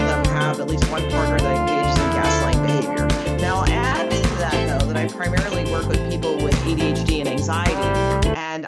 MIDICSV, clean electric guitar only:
0, 0, Header, 1, 3, 480
1, 0, Start_track
1, 0, Tempo, 570342
1, 1169, Time_signature, 4, 2, 24, 8
1, 7033, End_track
2, 0, Start_track
2, 0, Title_t, "Clean electric guitar"
2, 0, Program_c, 0, 27
2, 0, Note_on_c, 0, 65, 95
2, 0, Note_on_c, 0, 69, 90
2, 0, Note_on_c, 0, 72, 111
2, 92, Note_off_c, 0, 72, 0
2, 100, Note_off_c, 0, 69, 0
2, 126, Note_off_c, 0, 65, 0
2, 342, Note_on_c, 0, 72, 85
2, 350, Note_on_c, 0, 69, 82
2, 353, Note_on_c, 0, 65, 69
2, 440, Note_off_c, 0, 65, 0
2, 449, Note_off_c, 0, 69, 0
2, 450, Note_off_c, 0, 72, 0
2, 819, Note_on_c, 0, 72, 86
2, 826, Note_on_c, 0, 69, 80
2, 833, Note_on_c, 0, 65, 72
2, 913, Note_off_c, 0, 65, 0
2, 919, Note_off_c, 0, 69, 0
2, 924, Note_on_c, 0, 65, 70
2, 925, Note_off_c, 0, 72, 0
2, 930, Note_on_c, 0, 69, 78
2, 936, Note_on_c, 0, 72, 71
2, 1042, Note_off_c, 0, 72, 0
2, 1048, Note_off_c, 0, 69, 0
2, 1061, Note_off_c, 0, 65, 0
2, 1156, Note_on_c, 0, 65, 84
2, 1167, Note_on_c, 0, 69, 86
2, 1167, Note_on_c, 0, 72, 95
2, 1327, Note_off_c, 0, 65, 0
2, 1332, Note_off_c, 0, 69, 0
2, 1332, Note_off_c, 0, 72, 0
2, 1402, Note_on_c, 0, 65, 64
2, 1406, Note_on_c, 0, 69, 72
2, 1415, Note_on_c, 0, 72, 72
2, 1527, Note_off_c, 0, 72, 0
2, 1530, Note_off_c, 0, 69, 0
2, 1530, Note_on_c, 0, 74, 57
2, 1534, Note_off_c, 0, 65, 0
2, 1540, Note_on_c, 0, 69, 56
2, 1545, Note_on_c, 0, 65, 53
2, 1631, Note_off_c, 0, 65, 0
2, 1637, Note_off_c, 0, 69, 0
2, 1643, Note_off_c, 0, 74, 0
2, 1876, Note_on_c, 0, 65, 90
2, 1885, Note_on_c, 0, 69, 102
2, 1891, Note_on_c, 0, 72, 106
2, 2011, Note_off_c, 0, 72, 0
2, 2019, Note_off_c, 0, 69, 0
2, 2058, Note_off_c, 0, 65, 0
2, 2256, Note_on_c, 0, 72, 84
2, 2259, Note_on_c, 0, 69, 78
2, 2264, Note_on_c, 0, 65, 80
2, 2359, Note_off_c, 0, 65, 0
2, 2368, Note_off_c, 0, 72, 0
2, 2369, Note_off_c, 0, 69, 0
2, 2741, Note_on_c, 0, 72, 80
2, 2749, Note_on_c, 0, 69, 73
2, 2751, Note_on_c, 0, 65, 78
2, 2833, Note_off_c, 0, 65, 0
2, 2842, Note_off_c, 0, 69, 0
2, 2843, Note_off_c, 0, 72, 0
2, 2843, Note_on_c, 0, 65, 68
2, 2852, Note_on_c, 0, 69, 73
2, 2853, Note_on_c, 0, 72, 76
2, 2975, Note_off_c, 0, 72, 0
2, 2981, Note_off_c, 0, 65, 0
2, 2984, Note_off_c, 0, 69, 0
2, 3087, Note_on_c, 0, 64, 85
2, 3092, Note_on_c, 0, 67, 92
2, 3098, Note_on_c, 0, 72, 82
2, 3264, Note_off_c, 0, 64, 0
2, 3267, Note_off_c, 0, 67, 0
2, 3270, Note_off_c, 0, 72, 0
2, 3321, Note_on_c, 0, 64, 63
2, 3329, Note_on_c, 0, 67, 62
2, 3336, Note_on_c, 0, 72, 72
2, 3457, Note_off_c, 0, 67, 0
2, 3458, Note_off_c, 0, 72, 0
2, 3460, Note_off_c, 0, 64, 0
2, 3462, Note_on_c, 0, 74, 54
2, 3467, Note_on_c, 0, 67, 50
2, 3474, Note_on_c, 0, 64, 52
2, 3552, Note_off_c, 0, 64, 0
2, 3557, Note_off_c, 0, 67, 0
2, 3566, Note_off_c, 0, 74, 0
2, 3806, Note_on_c, 0, 64, 96
2, 3809, Note_on_c, 0, 67, 115
2, 3816, Note_on_c, 0, 72, 110
2, 3929, Note_off_c, 0, 72, 0
2, 3938, Note_off_c, 0, 67, 0
2, 3972, Note_off_c, 0, 64, 0
2, 4168, Note_on_c, 0, 72, 88
2, 4172, Note_on_c, 0, 67, 90
2, 4178, Note_on_c, 0, 64, 69
2, 4266, Note_off_c, 0, 64, 0
2, 4269, Note_off_c, 0, 72, 0
2, 4271, Note_off_c, 0, 67, 0
2, 4644, Note_on_c, 0, 72, 85
2, 4648, Note_on_c, 0, 67, 75
2, 4653, Note_on_c, 0, 64, 66
2, 4737, Note_off_c, 0, 64, 0
2, 4745, Note_off_c, 0, 67, 0
2, 4747, Note_off_c, 0, 72, 0
2, 4747, Note_on_c, 0, 64, 61
2, 4755, Note_on_c, 0, 67, 63
2, 4757, Note_on_c, 0, 72, 79
2, 4874, Note_off_c, 0, 72, 0
2, 4883, Note_off_c, 0, 67, 0
2, 4892, Note_off_c, 0, 64, 0
2, 4993, Note_on_c, 0, 64, 92
2, 4995, Note_on_c, 0, 67, 93
2, 5001, Note_on_c, 0, 72, 98
2, 5164, Note_off_c, 0, 64, 0
2, 5166, Note_off_c, 0, 67, 0
2, 5168, Note_off_c, 0, 72, 0
2, 5234, Note_on_c, 0, 64, 65
2, 5241, Note_on_c, 0, 67, 73
2, 5244, Note_on_c, 0, 72, 67
2, 5362, Note_off_c, 0, 72, 0
2, 5364, Note_off_c, 0, 67, 0
2, 5365, Note_on_c, 0, 74, 66
2, 5370, Note_off_c, 0, 64, 0
2, 5374, Note_on_c, 0, 67, 60
2, 5380, Note_on_c, 0, 64, 47
2, 5464, Note_off_c, 0, 64, 0
2, 5473, Note_off_c, 0, 67, 0
2, 5479, Note_off_c, 0, 74, 0
2, 5722, Note_on_c, 0, 64, 98
2, 5726, Note_on_c, 0, 67, 104
2, 5732, Note_on_c, 0, 72, 110
2, 5848, Note_off_c, 0, 72, 0
2, 5858, Note_off_c, 0, 67, 0
2, 5888, Note_off_c, 0, 64, 0
2, 6105, Note_on_c, 0, 72, 92
2, 6109, Note_on_c, 0, 67, 86
2, 6115, Note_on_c, 0, 64, 69
2, 6199, Note_off_c, 0, 64, 0
2, 6206, Note_off_c, 0, 67, 0
2, 6209, Note_off_c, 0, 72, 0
2, 6588, Note_on_c, 0, 72, 80
2, 6594, Note_on_c, 0, 67, 80
2, 6600, Note_on_c, 0, 64, 70
2, 6681, Note_off_c, 0, 64, 0
2, 6685, Note_off_c, 0, 67, 0
2, 6691, Note_on_c, 0, 64, 68
2, 6693, Note_off_c, 0, 72, 0
2, 6695, Note_on_c, 0, 67, 78
2, 6703, Note_on_c, 0, 72, 79
2, 6823, Note_off_c, 0, 64, 0
2, 6823, Note_off_c, 0, 72, 0
2, 6825, Note_off_c, 0, 67, 0
2, 6943, Note_on_c, 0, 65, 77
2, 6945, Note_on_c, 0, 69, 86
2, 6953, Note_on_c, 0, 72, 88
2, 7033, Note_off_c, 0, 65, 0
2, 7033, Note_off_c, 0, 69, 0
2, 7033, Note_off_c, 0, 72, 0
2, 7033, End_track
3, 0, Start_track
3, 0, Title_t, "Muted clean electric guitar strokes"
3, 102, Note_on_c, 9, 29, 49
3, 186, Note_off_c, 9, 29, 0
3, 207, Note_on_c, 9, 29, 54
3, 291, Note_off_c, 9, 29, 0
3, 450, Note_on_c, 9, 29, 43
3, 534, Note_off_c, 9, 29, 0
3, 584, Note_on_c, 9, 29, 60
3, 668, Note_off_c, 9, 29, 0
3, 682, Note_on_c, 9, 29, 56
3, 767, Note_off_c, 9, 29, 0
3, 1053, Note_on_c, 9, 29, 41
3, 1137, Note_off_c, 9, 29, 0
3, 1641, Note_on_c, 9, 29, 45
3, 1725, Note_off_c, 9, 29, 0
3, 1778, Note_on_c, 9, 29, 58
3, 1862, Note_off_c, 9, 29, 0
3, 2021, Note_on_c, 9, 29, 46
3, 2105, Note_off_c, 9, 29, 0
3, 2127, Note_on_c, 9, 29, 40
3, 2212, Note_off_c, 9, 29, 0
3, 2369, Note_on_c, 9, 29, 36
3, 2454, Note_off_c, 9, 29, 0
3, 2497, Note_on_c, 9, 29, 41
3, 2581, Note_off_c, 9, 29, 0
3, 2596, Note_on_c, 9, 29, 47
3, 2680, Note_off_c, 9, 29, 0
3, 2985, Note_on_c, 9, 29, 43
3, 3069, Note_off_c, 9, 29, 0
3, 3704, Note_on_c, 9, 29, 50
3, 3788, Note_off_c, 9, 29, 0
3, 3939, Note_on_c, 9, 29, 50
3, 4024, Note_off_c, 9, 29, 0
3, 4035, Note_on_c, 9, 29, 42
3, 4119, Note_off_c, 9, 29, 0
3, 4276, Note_on_c, 9, 29, 35
3, 4360, Note_off_c, 9, 29, 0
3, 4403, Note_on_c, 9, 29, 56
3, 4487, Note_off_c, 9, 29, 0
3, 4515, Note_on_c, 9, 29, 42
3, 4599, Note_off_c, 9, 29, 0
3, 4884, Note_on_c, 9, 29, 48
3, 4968, Note_off_c, 9, 29, 0
3, 5474, Note_on_c, 9, 29, 39
3, 5558, Note_off_c, 9, 29, 0
3, 5610, Note_on_c, 9, 29, 53
3, 5695, Note_off_c, 9, 29, 0
3, 5858, Note_on_c, 9, 29, 44
3, 5942, Note_off_c, 9, 29, 0
3, 5966, Note_on_c, 9, 29, 41
3, 6051, Note_off_c, 9, 29, 0
3, 6209, Note_on_c, 9, 29, 49
3, 6294, Note_off_c, 9, 29, 0
3, 6348, Note_on_c, 9, 29, 54
3, 6432, Note_off_c, 9, 29, 0
3, 6457, Note_on_c, 9, 29, 54
3, 6541, Note_off_c, 9, 29, 0
3, 6833, Note_on_c, 9, 29, 57
3, 6917, Note_off_c, 9, 29, 0
3, 7033, End_track
0, 0, End_of_file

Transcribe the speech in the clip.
of them have at least one partner that engages in gaslighting behaviors. Now, I'll add to that, though, that I primarily work with people with ADHD and anxiety. And